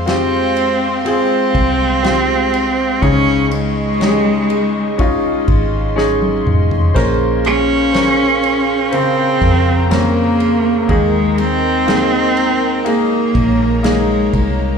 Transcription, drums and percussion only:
0.07 snare, ride
0.57 ride
1.06 ride
1.55 kick, ride
2.04 snare, ride
2.54 ride
3.02 kick, ride
3.51 ride
4.01 snare, ride
4.50 ride
4.99 kick, ride
5.48 kick, ride
5.98 snare
6.22 high tom
6.47 mid tom
6.71 floor tom
6.96 kick, splash
7.45 ride
7.94 snare, ride
8.43 ride
8.92 ride
9.42 kick, ride
9.91 snare, ride
10.40 ride
10.89 kick, ride
11.38 ride
11.88 snare, ride
12.37 ride
12.86 ride
13.35 kick, ride
13.84 snare, ride
14.33 kick, ride

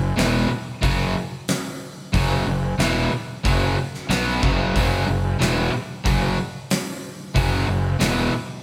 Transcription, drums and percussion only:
0.18 snare, open hi-hat
0.83 kick, open hi-hat
1.48 snare, open hi-hat
2.14 kick, open hi-hat
2.79 snare, open hi-hat
3.45 kick, open hi-hat
3.94 snare
4.10 snare, open hi-hat
4.43 kick
4.76 kick, open hi-hat
5.41 snare, open hi-hat
6.06 kick, open hi-hat
6.70 snare, open hi-hat
7.36 kick, open hi-hat
8.00 snare, open hi-hat

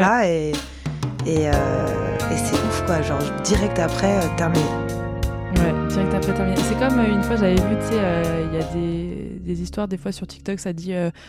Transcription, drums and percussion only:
0.53 snare
0.86 high tom
1.03 mid tom
1.19 mid tom
1.36 floor tom
1.53 kick, closed hi-hat
1.87 closed hi-hat
2.20 closed hi-hat
2.53 snare, closed hi-hat
2.87 closed hi-hat
3.20 closed hi-hat
3.54 kick, closed hi-hat
3.88 snare, closed hi-hat
4.21 closed hi-hat
4.55 snare, closed hi-hat
4.89 closed hi-hat
5.23 kick, closed hi-hat
5.56 kick, closed hi-hat
5.90 closed hi-hat
6.22 closed hi-hat
6.56 snare, closed hi-hat
6.90 closed hi-hat
7.23 closed hi-hat
7.57 kick, closed hi-hat
7.91 closed hi-hat
8.24 closed hi-hat
8.60 snare
8.92 high tom
9.09 mid tom
9.25 mid tom
9.43 floor tom

